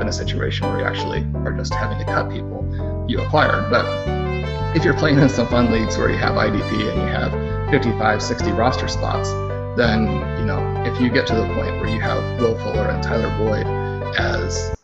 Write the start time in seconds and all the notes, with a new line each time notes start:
Already playing: F1 G3 A3 D#4
0.25 G1
0.62 G3 B3 D4 B4 D5 G5 B5
0.98 A4 A5
1.16 D2
1.34 F#3 C4 E4
1.70 G1 C5 F#5 A5 C6
2.07 G3 B3 D4 B4 D5 G5 B5
2.61 F1
2.79 G3 A3 D#4
3.15 G1 C4 C5
3.35 D4 D5
3.70 B3 D4 B4 D5
4.06 D2 F#3 F#4 F#5
4.25 C4 C5
4.43 A3 A4 C5
4.60 G1
4.79 G3 G4 G5
4.97 G3 G4 G5
5.15 B3 B4
5.33 B3 B4 D5
5.50 F1 F3 C4 F4 C5 F5
5.69 A3 A4 C5
5.87 A3 A4 C5
6.04 G1 C4 C5
6.23 G3 D4 G4 D5 G5
6.59 B3 D4 B4 D5
6.95 D2 F#3 F#4 F#5
7.15 C4 C5
7.32 A3 A4 C5
7.49 G1
7.67 G3 G4 G5
7.86 G3 G4 G5
8.05 B3 B4
8.22 B3 B4 D5
8.40 F1 F3 C4 F4 C5 F5
8.58 A3 A4 C5
8.76 A3 A4 C5
8.94 G1 C4 C5
9.13 G3 D4 G4 D5 G5
9.49 B3 B4 D5
9.84 D2 F#3 F#4 F#5
10.05 C4 C5
10.21 A3 A4 C5
10.38 G1
10.58 G3 G4 G5
10.75 G3 G4 G5
10.95 B3 B4
11.01 A3 A4
11.09 B3 B4 D5
11.29 F1 F3 C4 F4 C5 F5
11.48 A3 A4 C5
11.66 A3 A4 C5
11.83 G1 C4 C5
12.02 G3 D4 G4 D5 G5
12.38 B3 D4 B4 D5
12.57 B3 B4
12.74 D2 F#3 F#4 F#5
12.93 A3 A4
13.10 A3 A4 C5
13.28 G1
13.46 G3 G4 G5
13.64 G3 B3 G4 B4 G5
14.01 B3 B4 D5
14.18 F1 F3 A3 F4 A4 F5
14.37 A3 A4 C5
14.55 A3 A4 C5